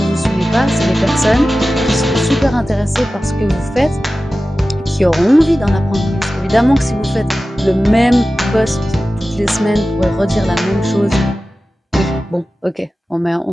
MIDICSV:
0, 0, Header, 1, 8, 480
1, 0, Start_track
1, 0, Key_signature, 0, "major"
1, 0, Tempo, 543478
1, 223, Time_signature, 4, 2, 24, 8
1, 11876, End_track
2, 0, Start_track
2, 0, Title_t, "String section"
2, 0, Program_c, 0, 48
2, 0, Note_on_c, 0, 67, 80
2, 0, Note_on_c, 0, 74, 78
2, 0, Note_on_c, 0, 84, 79
2, 0, Note_on_c, 0, 88, 91
2, 189, Note_off_c, 0, 67, 0
2, 199, Note_off_c, 0, 74, 0
2, 218, Note_on_c, 0, 76, 74
2, 221, Note_on_c, 0, 69, 91
2, 2099, Note_off_c, 0, 84, 0
2, 2099, Note_off_c, 0, 88, 0
2, 2114, Note_off_c, 0, 76, 0
2, 2115, Note_off_c, 0, 69, 0
2, 11876, End_track
3, 0, Start_track
3, 0, Title_t, "Nylon-string guitar"
3, 0, Program_c, 1, 24
3, 0, Note_on_c, 1, 52, 94
3, 0, Note_on_c, 1, 60, 65
3, 0, Note_on_c, 1, 62, 55
3, 0, Note_on_c, 1, 67, 76
3, 219, Note_off_c, 1, 52, 0
3, 222, Note_on_c, 1, 52, 90
3, 223, Note_off_c, 1, 62, 0
3, 227, Note_on_c, 1, 64, 70
3, 278, Note_off_c, 1, 67, 0
3, 460, Note_off_c, 1, 60, 0
3, 464, Note_on_c, 1, 60, 55
3, 694, Note_off_c, 1, 64, 0
3, 704, Note_on_c, 1, 64, 69
3, 931, Note_off_c, 1, 60, 0
3, 942, Note_on_c, 1, 60, 62
3, 1173, Note_off_c, 1, 52, 0
3, 1183, Note_on_c, 1, 52, 72
3, 1409, Note_off_c, 1, 64, 0
3, 1420, Note_on_c, 1, 64, 82
3, 1650, Note_off_c, 1, 52, 0
3, 1661, Note_on_c, 1, 52, 66
3, 1888, Note_off_c, 1, 60, 0
3, 1899, Note_on_c, 1, 60, 57
3, 2134, Note_off_c, 1, 52, 0
3, 2137, Note_on_c, 1, 55, 79
3, 2189, Note_off_c, 1, 64, 0
3, 2190, Note_off_c, 1, 60, 0
3, 2374, Note_on_c, 1, 62, 52
3, 2615, Note_on_c, 1, 69, 61
3, 2846, Note_off_c, 1, 62, 0
3, 2857, Note_on_c, 1, 62, 56
3, 3085, Note_off_c, 1, 69, 0
3, 3095, Note_on_c, 1, 69, 67
3, 3328, Note_off_c, 1, 62, 0
3, 3338, Note_on_c, 1, 62, 60
3, 3569, Note_on_c, 1, 59, 56
3, 3815, Note_off_c, 1, 55, 0
3, 3819, Note_on_c, 1, 55, 64
3, 3867, Note_off_c, 1, 69, 0
3, 3869, Note_off_c, 1, 62, 0
3, 4053, Note_off_c, 1, 55, 0
3, 4057, Note_on_c, 1, 55, 81
3, 4298, Note_on_c, 1, 64, 61
3, 4535, Note_on_c, 1, 65, 64
3, 4562, Note_off_c, 1, 59, 0
3, 4671, Note_off_c, 1, 65, 0
3, 4671, Note_on_c, 1, 67, 50
3, 4771, Note_off_c, 1, 64, 0
3, 4775, Note_on_c, 1, 64, 63
3, 5007, Note_off_c, 1, 67, 0
3, 5017, Note_on_c, 1, 67, 66
3, 5253, Note_off_c, 1, 64, 0
3, 5256, Note_on_c, 1, 64, 61
3, 5496, Note_on_c, 1, 59, 52
3, 5736, Note_off_c, 1, 55, 0
3, 5740, Note_on_c, 1, 52, 79
3, 5788, Note_off_c, 1, 59, 0
3, 5973, Note_off_c, 1, 52, 0
3, 5977, Note_on_c, 1, 52, 82
3, 6214, Note_off_c, 1, 64, 0
3, 6217, Note_on_c, 1, 62, 52
3, 6452, Note_off_c, 1, 67, 0
3, 6456, Note_on_c, 1, 67, 71
3, 6685, Note_off_c, 1, 62, 0
3, 6695, Note_on_c, 1, 62, 59
3, 6928, Note_off_c, 1, 67, 0
3, 6938, Note_on_c, 1, 67, 61
3, 7171, Note_off_c, 1, 62, 0
3, 7182, Note_on_c, 1, 62, 66
3, 7417, Note_on_c, 1, 60, 60
3, 7651, Note_off_c, 1, 62, 0
3, 7654, Note_off_c, 1, 60, 0
3, 7654, Note_on_c, 1, 60, 55
3, 7790, Note_off_c, 1, 60, 0
3, 7790, Note_on_c, 1, 62, 56
3, 7889, Note_off_c, 1, 52, 0
3, 7893, Note_on_c, 1, 52, 73
3, 7951, Note_off_c, 1, 62, 0
3, 7952, Note_off_c, 1, 67, 0
3, 8131, Note_on_c, 1, 60, 64
3, 8376, Note_on_c, 1, 64, 72
3, 8612, Note_off_c, 1, 60, 0
3, 8616, Note_on_c, 1, 60, 57
3, 8854, Note_off_c, 1, 64, 0
3, 8858, Note_on_c, 1, 64, 67
3, 9093, Note_off_c, 1, 60, 0
3, 9096, Note_on_c, 1, 60, 67
3, 9335, Note_off_c, 1, 52, 0
3, 9338, Note_on_c, 1, 52, 67
3, 9579, Note_off_c, 1, 60, 0
3, 9582, Note_on_c, 1, 60, 62
3, 9810, Note_off_c, 1, 52, 0
3, 9814, Note_on_c, 1, 52, 77
3, 9818, Note_off_c, 1, 60, 0
3, 9822, Note_on_c, 1, 60, 79
3, 9824, Note_off_c, 1, 64, 0
3, 9828, Note_on_c, 1, 62, 88
3, 9837, Note_on_c, 1, 67, 81
3, 9971, Note_off_c, 1, 52, 0
3, 9975, Note_off_c, 1, 60, 0
3, 9978, Note_off_c, 1, 62, 0
3, 9983, Note_off_c, 1, 67, 0
3, 10537, Note_on_c, 1, 52, 84
3, 10544, Note_on_c, 1, 60, 78
3, 10552, Note_on_c, 1, 62, 90
3, 10559, Note_on_c, 1, 67, 101
3, 10737, Note_off_c, 1, 52, 0
3, 10741, Note_off_c, 1, 60, 0
3, 10744, Note_off_c, 1, 62, 0
3, 10748, Note_off_c, 1, 67, 0
3, 11876, End_track
4, 0, Start_track
4, 0, Title_t, "Electric slide guitar"
4, 0, Program_c, 2, 29
4, 233, Note_on_c, 2, 57, 85
4, 909, Note_off_c, 2, 57, 0
4, 960, Note_on_c, 2, 62, 96
4, 1196, Note_off_c, 2, 62, 0
4, 1202, Note_on_c, 2, 60, 93
4, 1873, Note_off_c, 2, 60, 0
4, 11876, End_track
5, 0, Start_track
5, 0, Title_t, "Steel-string acoustic guitar"
5, 0, Program_c, 3, 25
5, 0, Note_on_c, 3, 48, 92
5, 0, Note_on_c, 3, 55, 71
5, 0, Note_on_c, 3, 62, 62
5, 0, Note_on_c, 3, 64, 54
5, 0, Note_on_c, 3, 67, 73
5, 222, Note_on_c, 3, 45, 87
5, 223, Note_off_c, 3, 67, 0
5, 231, Note_on_c, 3, 69, 72
5, 272, Note_off_c, 3, 62, 0
5, 274, Note_off_c, 3, 55, 0
5, 275, Note_off_c, 3, 48, 0
5, 453, Note_off_c, 3, 64, 0
5, 456, Note_on_c, 3, 64, 69
5, 698, Note_on_c, 3, 57, 68
5, 942, Note_on_c, 3, 60, 62
5, 1170, Note_off_c, 3, 45, 0
5, 1181, Note_on_c, 3, 45, 85
5, 1410, Note_off_c, 3, 69, 0
5, 1413, Note_on_c, 3, 69, 73
5, 1655, Note_off_c, 3, 57, 0
5, 1659, Note_on_c, 3, 57, 71
5, 1884, Note_off_c, 3, 64, 0
5, 1894, Note_on_c, 3, 64, 63
5, 2124, Note_off_c, 3, 45, 0
5, 2127, Note_on_c, 3, 43, 68
5, 2186, Note_off_c, 3, 69, 0
5, 2187, Note_off_c, 3, 64, 0
5, 2189, Note_off_c, 3, 57, 0
5, 2189, Note_off_c, 3, 60, 0
5, 2610, Note_on_c, 3, 57, 59
5, 2845, Note_on_c, 3, 62, 50
5, 3075, Note_off_c, 3, 43, 0
5, 3086, Note_on_c, 3, 43, 77
5, 3328, Note_on_c, 3, 67, 62
5, 3559, Note_off_c, 3, 57, 0
5, 3570, Note_on_c, 3, 57, 64
5, 3804, Note_off_c, 3, 43, 0
5, 3814, Note_on_c, 3, 43, 66
5, 3862, Note_off_c, 3, 62, 0
5, 3864, Note_off_c, 3, 57, 0
5, 4045, Note_off_c, 3, 43, 0
5, 4055, Note_on_c, 3, 43, 76
5, 4528, Note_on_c, 3, 55, 58
5, 4773, Note_on_c, 3, 64, 56
5, 5002, Note_off_c, 3, 43, 0
5, 5013, Note_on_c, 3, 43, 81
5, 5243, Note_off_c, 3, 67, 0
5, 5246, Note_on_c, 3, 67, 68
5, 5488, Note_off_c, 3, 55, 0
5, 5492, Note_on_c, 3, 55, 65
5, 5737, Note_on_c, 3, 48, 73
5, 5787, Note_off_c, 3, 43, 0
5, 5969, Note_off_c, 3, 48, 0
5, 5980, Note_on_c, 3, 48, 85
5, 6458, Note_off_c, 3, 55, 0
5, 6462, Note_on_c, 3, 55, 59
5, 6698, Note_off_c, 3, 64, 0
5, 6701, Note_on_c, 3, 64, 56
5, 6930, Note_off_c, 3, 48, 0
5, 6940, Note_on_c, 3, 48, 80
5, 7180, Note_off_c, 3, 67, 0
5, 7184, Note_on_c, 3, 67, 74
5, 7404, Note_off_c, 3, 55, 0
5, 7415, Note_on_c, 3, 55, 70
5, 7660, Note_on_c, 3, 62, 55
5, 7897, Note_on_c, 3, 45, 77
5, 7950, Note_off_c, 3, 55, 0
5, 7952, Note_off_c, 3, 62, 0
5, 7953, Note_off_c, 3, 48, 0
5, 7954, Note_off_c, 3, 67, 0
5, 8375, Note_on_c, 3, 57, 63
5, 8612, Note_off_c, 3, 64, 0
5, 8616, Note_on_c, 3, 64, 62
5, 8843, Note_off_c, 3, 45, 0
5, 8853, Note_on_c, 3, 45, 89
5, 9090, Note_on_c, 3, 67, 67
5, 9221, Note_off_c, 3, 67, 0
5, 9221, Note_on_c, 3, 69, 55
5, 9330, Note_off_c, 3, 57, 0
5, 9341, Note_on_c, 3, 57, 62
5, 9575, Note_on_c, 3, 60, 55
5, 9801, Note_off_c, 3, 45, 0
5, 9804, Note_on_c, 3, 48, 81
5, 9814, Note_off_c, 3, 57, 0
5, 9814, Note_on_c, 3, 52, 70
5, 9818, Note_off_c, 3, 60, 0
5, 9818, Note_on_c, 3, 55, 89
5, 9822, Note_on_c, 3, 60, 75
5, 9823, Note_off_c, 3, 64, 0
5, 9826, Note_off_c, 3, 69, 0
5, 9826, Note_on_c, 3, 62, 84
5, 9829, Note_on_c, 3, 67, 95
5, 9967, Note_off_c, 3, 48, 0
5, 9971, Note_off_c, 3, 52, 0
5, 9973, Note_off_c, 3, 55, 0
5, 9976, Note_off_c, 3, 60, 0
5, 9978, Note_off_c, 3, 62, 0
5, 9979, Note_off_c, 3, 67, 0
5, 10535, Note_on_c, 3, 48, 83
5, 10543, Note_on_c, 3, 52, 77
5, 10548, Note_on_c, 3, 55, 88
5, 10550, Note_on_c, 3, 60, 87
5, 10555, Note_on_c, 3, 62, 81
5, 10558, Note_on_c, 3, 67, 91
5, 10736, Note_off_c, 3, 48, 0
5, 10740, Note_off_c, 3, 52, 0
5, 10742, Note_off_c, 3, 55, 0
5, 10744, Note_off_c, 3, 60, 0
5, 10746, Note_off_c, 3, 62, 0
5, 10748, Note_off_c, 3, 67, 0
5, 11876, End_track
6, 0, Start_track
6, 0, Title_t, "Fingered electric bass"
6, 0, Program_c, 4, 33
6, 0, Note_on_c, 4, 40, 82
6, 182, Note_off_c, 4, 40, 0
6, 221, Note_on_c, 4, 33, 106
6, 1621, Note_off_c, 4, 33, 0
6, 1658, Note_on_c, 4, 36, 86
6, 1854, Note_off_c, 4, 36, 0
6, 1896, Note_on_c, 4, 33, 85
6, 2092, Note_off_c, 4, 33, 0
6, 2137, Note_on_c, 4, 31, 89
6, 2333, Note_off_c, 4, 31, 0
6, 2377, Note_on_c, 4, 31, 86
6, 2681, Note_off_c, 4, 31, 0
6, 2855, Note_on_c, 4, 31, 103
6, 3248, Note_off_c, 4, 31, 0
6, 3331, Note_on_c, 4, 29, 83
6, 3529, Note_off_c, 4, 29, 0
6, 3570, Note_on_c, 4, 31, 78
6, 3769, Note_off_c, 4, 31, 0
6, 3809, Note_on_c, 4, 31, 93
6, 4204, Note_off_c, 4, 31, 0
6, 4287, Note_on_c, 4, 31, 83
6, 4595, Note_off_c, 4, 31, 0
6, 4769, Note_on_c, 4, 31, 99
6, 5165, Note_off_c, 4, 31, 0
6, 5250, Note_on_c, 4, 33, 91
6, 5448, Note_off_c, 4, 33, 0
6, 5490, Note_on_c, 4, 31, 88
6, 5689, Note_off_c, 4, 31, 0
6, 5731, Note_on_c, 4, 36, 71
6, 6126, Note_off_c, 4, 36, 0
6, 6209, Note_on_c, 4, 36, 86
6, 6517, Note_off_c, 4, 36, 0
6, 6691, Note_on_c, 4, 36, 93
6, 7087, Note_off_c, 4, 36, 0
6, 7171, Note_on_c, 4, 36, 79
6, 7370, Note_off_c, 4, 36, 0
6, 7414, Note_on_c, 4, 35, 81
6, 7612, Note_off_c, 4, 35, 0
6, 7653, Note_on_c, 4, 31, 72
6, 7852, Note_off_c, 4, 31, 0
6, 7894, Note_on_c, 4, 33, 95
6, 8093, Note_off_c, 4, 33, 0
6, 8131, Note_on_c, 4, 33, 90
6, 8439, Note_off_c, 4, 33, 0
6, 8613, Note_on_c, 4, 33, 93
6, 9010, Note_off_c, 4, 33, 0
6, 9097, Note_on_c, 4, 31, 95
6, 9295, Note_off_c, 4, 31, 0
6, 9468, Note_on_c, 4, 33, 84
6, 9559, Note_off_c, 4, 33, 0
6, 9574, Note_on_c, 4, 45, 79
6, 9774, Note_off_c, 4, 45, 0
6, 9823, Note_on_c, 4, 36, 91
6, 9965, Note_off_c, 4, 36, 0
6, 10545, Note_on_c, 4, 36, 105
6, 10768, Note_off_c, 4, 36, 0
6, 11876, End_track
7, 0, Start_track
7, 0, Title_t, "Muted fingered electric bass strokes"
7, 9337, Note_on_c, 9, 29, 49
7, 9425, Note_off_c, 9, 29, 0
7, 11876, End_track
8, 0, Start_track
8, 0, Title_t, "Drums"
8, 218, Note_on_c, 9, 54, 49
8, 219, Note_on_c, 9, 38, 71
8, 223, Note_on_c, 9, 36, 113
8, 306, Note_off_c, 9, 54, 0
8, 308, Note_off_c, 9, 38, 0
8, 311, Note_off_c, 9, 36, 0
8, 355, Note_on_c, 9, 38, 57
8, 443, Note_off_c, 9, 38, 0
8, 462, Note_on_c, 9, 38, 67
8, 464, Note_on_c, 9, 54, 52
8, 550, Note_off_c, 9, 38, 0
8, 552, Note_off_c, 9, 54, 0
8, 593, Note_on_c, 9, 38, 63
8, 681, Note_off_c, 9, 38, 0
8, 703, Note_on_c, 9, 38, 72
8, 706, Note_on_c, 9, 54, 98
8, 792, Note_off_c, 9, 38, 0
8, 795, Note_off_c, 9, 54, 0
8, 833, Note_on_c, 9, 38, 64
8, 921, Note_off_c, 9, 38, 0
8, 942, Note_on_c, 9, 38, 77
8, 944, Note_on_c, 9, 54, 36
8, 1030, Note_off_c, 9, 38, 0
8, 1033, Note_off_c, 9, 54, 0
8, 1076, Note_on_c, 9, 38, 72
8, 1164, Note_off_c, 9, 38, 0
8, 1180, Note_on_c, 9, 36, 96
8, 1180, Note_on_c, 9, 38, 85
8, 1182, Note_on_c, 9, 54, 32
8, 1269, Note_off_c, 9, 36, 0
8, 1269, Note_off_c, 9, 38, 0
8, 1270, Note_off_c, 9, 54, 0
8, 1312, Note_on_c, 9, 38, 75
8, 1401, Note_off_c, 9, 38, 0
8, 1408, Note_on_c, 9, 54, 60
8, 1420, Note_on_c, 9, 38, 96
8, 1496, Note_off_c, 9, 54, 0
8, 1508, Note_off_c, 9, 38, 0
8, 1554, Note_on_c, 9, 38, 88
8, 1642, Note_off_c, 9, 38, 0
8, 1661, Note_on_c, 9, 38, 96
8, 1662, Note_on_c, 9, 54, 84
8, 1750, Note_off_c, 9, 38, 0
8, 1750, Note_off_c, 9, 54, 0
8, 1792, Note_on_c, 9, 38, 80
8, 1880, Note_off_c, 9, 38, 0
8, 1895, Note_on_c, 9, 54, 44
8, 1899, Note_on_c, 9, 38, 125
8, 1983, Note_off_c, 9, 54, 0
8, 1988, Note_off_c, 9, 38, 0
8, 2031, Note_on_c, 9, 38, 93
8, 2119, Note_off_c, 9, 38, 0
8, 2134, Note_on_c, 9, 54, 46
8, 2138, Note_on_c, 9, 36, 93
8, 2222, Note_off_c, 9, 54, 0
8, 2226, Note_off_c, 9, 36, 0
8, 2371, Note_on_c, 9, 54, 43
8, 2459, Note_off_c, 9, 54, 0
8, 2619, Note_on_c, 9, 39, 91
8, 2622, Note_on_c, 9, 54, 72
8, 2707, Note_off_c, 9, 39, 0
8, 2710, Note_off_c, 9, 54, 0
8, 2862, Note_on_c, 9, 54, 30
8, 2951, Note_off_c, 9, 54, 0
8, 3090, Note_on_c, 9, 54, 30
8, 3096, Note_on_c, 9, 36, 86
8, 3179, Note_off_c, 9, 54, 0
8, 3184, Note_off_c, 9, 36, 0
8, 3323, Note_on_c, 9, 54, 54
8, 3411, Note_off_c, 9, 54, 0
8, 3576, Note_on_c, 9, 54, 69
8, 3579, Note_on_c, 9, 39, 101
8, 3664, Note_off_c, 9, 54, 0
8, 3667, Note_off_c, 9, 39, 0
8, 3810, Note_on_c, 9, 54, 44
8, 3899, Note_off_c, 9, 54, 0
8, 4049, Note_on_c, 9, 54, 44
8, 4055, Note_on_c, 9, 36, 96
8, 4138, Note_off_c, 9, 54, 0
8, 4143, Note_off_c, 9, 36, 0
8, 4289, Note_on_c, 9, 54, 47
8, 4296, Note_off_c, 9, 54, 0
8, 4296, Note_on_c, 9, 54, 65
8, 4384, Note_off_c, 9, 54, 0
8, 4538, Note_on_c, 9, 39, 89
8, 4540, Note_on_c, 9, 54, 87
8, 4626, Note_off_c, 9, 39, 0
8, 4628, Note_off_c, 9, 54, 0
8, 4776, Note_on_c, 9, 54, 60
8, 4779, Note_off_c, 9, 54, 0
8, 4779, Note_on_c, 9, 54, 29
8, 4867, Note_off_c, 9, 54, 0
8, 5014, Note_on_c, 9, 36, 82
8, 5102, Note_off_c, 9, 36, 0
8, 5247, Note_on_c, 9, 54, 55
8, 5255, Note_off_c, 9, 54, 0
8, 5255, Note_on_c, 9, 54, 60
8, 5343, Note_off_c, 9, 54, 0
8, 5499, Note_on_c, 9, 39, 99
8, 5503, Note_on_c, 9, 54, 72
8, 5587, Note_off_c, 9, 39, 0
8, 5591, Note_off_c, 9, 54, 0
8, 5735, Note_on_c, 9, 54, 58
8, 5738, Note_off_c, 9, 54, 0
8, 5738, Note_on_c, 9, 54, 47
8, 5827, Note_off_c, 9, 54, 0
8, 5974, Note_on_c, 9, 36, 105
8, 5974, Note_on_c, 9, 54, 49
8, 6062, Note_off_c, 9, 36, 0
8, 6062, Note_off_c, 9, 54, 0
8, 6216, Note_on_c, 9, 54, 52
8, 6217, Note_off_c, 9, 54, 0
8, 6217, Note_on_c, 9, 54, 64
8, 6305, Note_off_c, 9, 54, 0
8, 6457, Note_on_c, 9, 39, 96
8, 6458, Note_on_c, 9, 54, 90
8, 6545, Note_off_c, 9, 39, 0
8, 6547, Note_off_c, 9, 54, 0
8, 6697, Note_on_c, 9, 54, 67
8, 6703, Note_off_c, 9, 54, 0
8, 6703, Note_on_c, 9, 54, 33
8, 6792, Note_off_c, 9, 54, 0
8, 6935, Note_on_c, 9, 36, 86
8, 6936, Note_on_c, 9, 54, 28
8, 7023, Note_off_c, 9, 36, 0
8, 7025, Note_off_c, 9, 54, 0
8, 7171, Note_on_c, 9, 54, 52
8, 7173, Note_off_c, 9, 54, 0
8, 7173, Note_on_c, 9, 54, 65
8, 7261, Note_off_c, 9, 54, 0
8, 7415, Note_on_c, 9, 39, 106
8, 7416, Note_on_c, 9, 54, 86
8, 7503, Note_off_c, 9, 39, 0
8, 7504, Note_off_c, 9, 54, 0
8, 7651, Note_on_c, 9, 54, 46
8, 7652, Note_off_c, 9, 54, 0
8, 7652, Note_on_c, 9, 54, 55
8, 7741, Note_off_c, 9, 54, 0
8, 7893, Note_on_c, 9, 54, 48
8, 7896, Note_on_c, 9, 36, 104
8, 7981, Note_off_c, 9, 54, 0
8, 7984, Note_off_c, 9, 36, 0
8, 8131, Note_on_c, 9, 54, 52
8, 8135, Note_off_c, 9, 54, 0
8, 8135, Note_on_c, 9, 54, 60
8, 8224, Note_off_c, 9, 54, 0
8, 8378, Note_on_c, 9, 39, 100
8, 8381, Note_on_c, 9, 54, 78
8, 8466, Note_off_c, 9, 39, 0
8, 8469, Note_off_c, 9, 54, 0
8, 8615, Note_on_c, 9, 54, 65
8, 8624, Note_off_c, 9, 54, 0
8, 8624, Note_on_c, 9, 54, 33
8, 8713, Note_off_c, 9, 54, 0
8, 8857, Note_on_c, 9, 54, 28
8, 8859, Note_on_c, 9, 36, 88
8, 8945, Note_off_c, 9, 54, 0
8, 8947, Note_off_c, 9, 36, 0
8, 9089, Note_on_c, 9, 54, 53
8, 9102, Note_off_c, 9, 54, 0
8, 9102, Note_on_c, 9, 54, 61
8, 9190, Note_off_c, 9, 54, 0
8, 9340, Note_on_c, 9, 54, 82
8, 9344, Note_on_c, 9, 39, 110
8, 9428, Note_off_c, 9, 54, 0
8, 9432, Note_off_c, 9, 39, 0
8, 9574, Note_on_c, 9, 54, 41
8, 9584, Note_off_c, 9, 54, 0
8, 9584, Note_on_c, 9, 54, 51
8, 9672, Note_off_c, 9, 54, 0
8, 9815, Note_on_c, 9, 54, 74
8, 9823, Note_on_c, 9, 36, 95
8, 9824, Note_on_c, 9, 38, 87
8, 9903, Note_off_c, 9, 54, 0
8, 9912, Note_off_c, 9, 36, 0
8, 9912, Note_off_c, 9, 38, 0
8, 10539, Note_on_c, 9, 54, 88
8, 10545, Note_on_c, 9, 36, 101
8, 10545, Note_on_c, 9, 49, 87
8, 10627, Note_off_c, 9, 54, 0
8, 10633, Note_off_c, 9, 36, 0
8, 10634, Note_off_c, 9, 49, 0
8, 11876, End_track
0, 0, End_of_file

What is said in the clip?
vous saoulez pas, c'est les personnes qui seront super intéressées par ce que vous faites, qui auront envie d'en apprendre plus. Évidemment que si vous faites le même post toutes les semaines pour redire la même chose, oui, bon, ok, on,